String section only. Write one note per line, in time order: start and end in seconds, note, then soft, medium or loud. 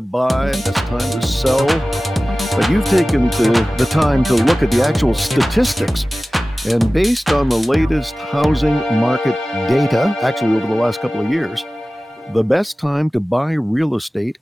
0.30 5.88 D4 medium
0.47 5.88 A#4 medium
0.47 5.88 F5 medium
1.39 5.88 G5 medium
7.74 12.22 D4 medium
7.82 12.22 A#4 medium
7.89 12.22 F5 medium
7.95 12.22 G5 medium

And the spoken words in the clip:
buy, best time to sell. but you've taken to the time to look at the actual statistics. And based on the latest housing market data, actually over the last couple of years, the best time to buy real estate